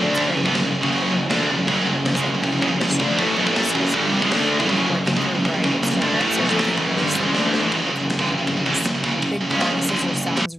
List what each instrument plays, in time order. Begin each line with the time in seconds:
Already playing: distorted electric guitar D3
0.00 picked electric bass D2, distorted electric guitar A3 D4
0.17 kick, crash
0.26 picked electric bass F#1, distorted electric guitar F#2 C#3
0.35 picked electric bass F#1, distorted electric guitar F#2 C#3
0.44 picked electric bass E2, distorted electric guitar E3 B3, kick
0.53 picked electric bass F#1, distorted electric guitar F#2 C#3, snare, crash
0.63 picked electric bass F#1, distorted electric guitar F#2 C#3
0.82 picked electric bass F#1, distorted electric guitar F#2 C#3 F#3, kick
0.92 crash
1.11 picked electric bass F#1, distorted electric guitar F#2 C#3
1.29 picked electric bass D2, distorted electric guitar D3 A3 D4, snare, crash
1.49 picked electric bass F#1, distorted electric guitar F#2 C#3
1.58 picked electric bass F#1, distorted electric guitar F#2 C#3
1.67 picked electric bass F#1, distorted electric guitar F#2 C#3 F#3, kick, crash
1.85 picked electric bass F#1, distorted electric guitar F#2 C#3
2.04 picked electric bass F#1, distorted electric guitar F#2 C#3, snare, crash
2.13 picked electric bass C#2, distorted electric guitar C#3 G#3, kick
2.23 picked electric bass F#1, distorted electric guitar F#2 C#3
2.33 picked electric bass F#1, distorted electric guitar F#2 C#3
2.42 picked electric bass F#1, distorted electric guitar F#2 C#3, kick, crash
2.52 picked electric bass F#1, distorted electric guitar F#2 C#3
2.61 picked electric bass F#1, distorted electric guitar F#2 C#3, kick
2.71 picked electric bass F#1, distorted electric guitar F#2 C#3
2.81 picked electric bass F#1, distorted electric guitar F#2 C#3, snare, crash
2.89 picked electric bass F#1, distorted electric guitar F#2 C#3
2.99 picked electric bass D2, distorted electric guitar D3 A3 D4, kick
3.17 picked electric bass A1, distorted electric guitar A2 E3 A3, kick, crash
3.36 picked electric bass B1, distorted electric guitar B2 F#3
3.46 picked electric bass A1, distorted electric guitar A2 E3 A3, kick
3.56 snare, crash
3.74 picked electric bass F#1, distorted electric guitar F#2 C#3 F#3, kick
3.93 picked electric bass G1, distorted electric guitar G2 D3 G3, kick, crash
4.12 picked electric bass C2, distorted electric guitar C3 G3
4.21 picked electric bass C#2, distorted electric guitar C#3 G#3, kick
4.31 picked electric bass D2, distorted electric guitar D3 A3 D4, snare, crash
4.59 picked electric bass A1, distorted electric guitar A2 E3, kick
4.69 picked electric bass F#1, distorted electric guitar F#2 C#3 F#3, kick, crash
4.88 picked electric bass F#1, distorted electric guitar F#2 C#3
5.07 picked electric bass F#1, distorted electric guitar F#2 C#3, snare, crash
5.16 picked electric bass C#2, distorted electric guitar C#3 G#3, kick
5.25 picked electric bass F#1, distorted electric guitar F#2 C#3
5.35 picked electric bass F#1, distorted electric guitar F#2 C#3
5.43 picked electric bass F#1, distorted electric guitar F#2 C#3, kick, crash
5.55 picked electric bass F#1, distorted electric guitar F#2 C#3
5.64 picked electric bass F#1, distorted electric guitar F#2 C#3, kick
5.73 picked electric bass F#1, distorted electric guitar F#2 C#3
5.82 picked electric bass F#1, distorted electric guitar F#2 C#3, snare, crash
5.92 picked electric bass F#1, distorted electric guitar F#2 C#3
6.01 picked electric bass D2, distorted electric guitar D3 A3 D4, kick
6.20 picked electric bass A1, distorted electric guitar A2 E3 A3, kick, crash
6.39 picked electric bass B1, distorted electric guitar B2 F#3
6.49 picked electric bass A1, distorted electric guitar A2 E3 A3, kick
6.59 snare, crash
6.77 picked electric bass F#1, distorted electric guitar F#2 C#3 F#3, kick
6.96 picked electric bass G1, distorted electric guitar G2 D3 G3, snare
7.15 picked electric bass C2, distorted electric guitar C3 G3, kick
7.24 picked electric bass C#2, distorted electric guitar C#3 G#3
7.34 picked electric bass D2, distorted electric guitar D3 A3 D4, snare
7.54 snare
7.62 picked electric bass A1, distorted electric guitar A2 E3
7.72 picked electric bass F#1, distorted electric guitar F#2 C#3 F#3, kick, ride bell
7.91 picked electric bass F#1, distorted electric guitar F#2 C#3
8.00 picked electric bass F#1, distorted electric guitar F#2 C#3
8.10 snare, ride bell
8.19 picked electric bass G1, distorted electric guitar G2 D3, kick
8.29 picked electric bass F#1, distorted electric guitar F#2 C#3
8.38 picked electric bass F#1, distorted electric guitar F#2 C#3
8.47 picked electric bass F#1, distorted electric guitar F#2 C#3, kick, ride bell
8.57 picked electric bass F#1, distorted electric guitar F#2 C#3
8.66 picked electric bass A1, distorted electric guitar A2 E3, kick
8.75 picked electric bass F#1, distorted electric guitar F#2 C#3
8.85 snare, ride bell
8.94 picked electric bass F#1, distorted electric guitar F#2 C#3
9.04 picked electric bass F#1, distorted electric guitar F#2 C#3, kick
9.13 picked electric bass F#1, distorted electric guitar F#2 C#3
9.22 kick, ride bell
9.41 picked electric bass F#1, distorted electric guitar F#2 C#3
9.50 picked electric bass C#2, distorted electric guitar C#3 G#3 C#4, kick
9.60 snare, ride bell
9.69 picked electric bass F#1, distorted electric guitar F#2 C#3
9.79 picked electric bass F#1, distorted electric guitar F#2 C#3
9.89 picked electric bass G1, distorted electric guitar G2 D3, kick
9.98 picked electric bass F#1, distorted electric guitar F#2 C#3, ride bell
10.07 picked electric bass F#1, distorted electric guitar F#2 C#3
10.26 picked electric bass F#1, distorted electric guitar F#2 C#3
10.35 picked electric bass C2, distorted electric guitar C3 G3, snare, ride bell